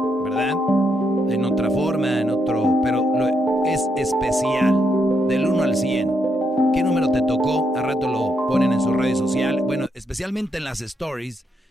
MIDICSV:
0, 0, Header, 1, 2, 480
1, 0, Start_track
1, 0, Tempo, 655022
1, 505, Time_signature, 3, 2, 24, 8
1, 7226, End_track
2, 0, Start_track
2, 0, Title_t, "Steel tongue drum"
2, 0, Program_c, 0, 114
2, 0, Note_on_c, 0, 84, 53
2, 25, Note_on_c, 0, 69, 67
2, 255, Note_off_c, 0, 69, 0
2, 262, Note_on_c, 0, 79, 56
2, 264, Note_off_c, 0, 84, 0
2, 264, Note_on_c, 0, 69, 62
2, 383, Note_on_c, 0, 84, 50
2, 499, Note_on_c, 0, 55, 77
2, 499, Note_on_c, 0, 74, 62
2, 504, Note_off_c, 0, 69, 0
2, 504, Note_on_c, 0, 60, 70
2, 625, Note_off_c, 0, 84, 0
2, 626, Note_off_c, 0, 79, 0
2, 740, Note_on_c, 0, 67, 60
2, 741, Note_off_c, 0, 55, 0
2, 863, Note_on_c, 0, 72, 70
2, 864, Note_off_c, 0, 74, 0
2, 1104, Note_off_c, 0, 72, 0
2, 1104, Note_on_c, 0, 63, 67
2, 1105, Note_off_c, 0, 67, 0
2, 1105, Note_on_c, 0, 75, 57
2, 1217, Note_on_c, 0, 74, 53
2, 1345, Note_off_c, 0, 63, 0
2, 1456, Note_on_c, 0, 63, 71
2, 1461, Note_off_c, 0, 75, 0
2, 1582, Note_on_c, 0, 75, 57
2, 1583, Note_off_c, 0, 74, 0
2, 1698, Note_on_c, 0, 72, 72
2, 1699, Note_off_c, 0, 63, 0
2, 1819, Note_on_c, 0, 79, 53
2, 1912, Note_off_c, 0, 60, 0
2, 1928, Note_off_c, 0, 79, 0
2, 1935, Note_on_c, 0, 60, 78
2, 1937, Note_on_c, 0, 79, 67
2, 1939, Note_off_c, 0, 72, 0
2, 1939, Note_off_c, 0, 75, 0
2, 2177, Note_on_c, 0, 72, 63
2, 2178, Note_off_c, 0, 60, 0
2, 2302, Note_off_c, 0, 79, 0
2, 2302, Note_on_c, 0, 75, 70
2, 2542, Note_off_c, 0, 72, 0
2, 2542, Note_on_c, 0, 69, 72
2, 2543, Note_off_c, 0, 75, 0
2, 2544, Note_on_c, 0, 81, 60
2, 2655, Note_on_c, 0, 79, 58
2, 2783, Note_off_c, 0, 69, 0
2, 2900, Note_off_c, 0, 81, 0
2, 2900, Note_on_c, 0, 69, 78
2, 3021, Note_off_c, 0, 79, 0
2, 3023, Note_on_c, 0, 81, 59
2, 3139, Note_on_c, 0, 75, 76
2, 3140, Note_off_c, 0, 69, 0
2, 3261, Note_on_c, 0, 84, 58
2, 3375, Note_on_c, 0, 60, 69
2, 3377, Note_on_c, 0, 55, 81
2, 3380, Note_off_c, 0, 75, 0
2, 3380, Note_off_c, 0, 81, 0
2, 3502, Note_off_c, 0, 84, 0
2, 3616, Note_on_c, 0, 67, 60
2, 3619, Note_off_c, 0, 55, 0
2, 3741, Note_on_c, 0, 72, 70
2, 3979, Note_on_c, 0, 63, 68
2, 3979, Note_on_c, 0, 75, 60
2, 3982, Note_off_c, 0, 67, 0
2, 3983, Note_off_c, 0, 72, 0
2, 4094, Note_on_c, 0, 74, 54
2, 4222, Note_off_c, 0, 63, 0
2, 4335, Note_on_c, 0, 63, 68
2, 4338, Note_off_c, 0, 75, 0
2, 4460, Note_on_c, 0, 75, 58
2, 4461, Note_off_c, 0, 74, 0
2, 4574, Note_on_c, 0, 72, 71
2, 4578, Note_off_c, 0, 63, 0
2, 4699, Note_on_c, 0, 79, 57
2, 4790, Note_off_c, 0, 60, 0
2, 4809, Note_off_c, 0, 79, 0
2, 4817, Note_on_c, 0, 79, 67
2, 4818, Note_off_c, 0, 72, 0
2, 4819, Note_off_c, 0, 75, 0
2, 4819, Note_on_c, 0, 60, 79
2, 5058, Note_on_c, 0, 72, 59
2, 5061, Note_off_c, 0, 60, 0
2, 5180, Note_on_c, 0, 75, 71
2, 5184, Note_off_c, 0, 79, 0
2, 5421, Note_on_c, 0, 69, 66
2, 5422, Note_on_c, 0, 81, 55
2, 5423, Note_off_c, 0, 75, 0
2, 5424, Note_off_c, 0, 72, 0
2, 5538, Note_on_c, 0, 79, 58
2, 5664, Note_off_c, 0, 69, 0
2, 5778, Note_on_c, 0, 69, 65
2, 5781, Note_off_c, 0, 81, 0
2, 5899, Note_on_c, 0, 81, 55
2, 5905, Note_off_c, 0, 79, 0
2, 6019, Note_on_c, 0, 75, 68
2, 6021, Note_off_c, 0, 69, 0
2, 6143, Note_on_c, 0, 84, 53
2, 6257, Note_on_c, 0, 55, 72
2, 6257, Note_on_c, 0, 60, 69
2, 6258, Note_on_c, 0, 74, 68
2, 6260, Note_off_c, 0, 81, 0
2, 6262, Note_off_c, 0, 75, 0
2, 6386, Note_off_c, 0, 84, 0
2, 6499, Note_on_c, 0, 67, 57
2, 6501, Note_off_c, 0, 55, 0
2, 6622, Note_on_c, 0, 72, 65
2, 6625, Note_off_c, 0, 74, 0
2, 6857, Note_on_c, 0, 75, 54
2, 6858, Note_on_c, 0, 63, 72
2, 6866, Note_off_c, 0, 67, 0
2, 6866, Note_off_c, 0, 72, 0
2, 6978, Note_on_c, 0, 74, 54
2, 7104, Note_off_c, 0, 63, 0
2, 7220, Note_off_c, 0, 75, 0
2, 7226, Note_off_c, 0, 60, 0
2, 7226, Note_off_c, 0, 74, 0
2, 7226, End_track
0, 0, End_of_file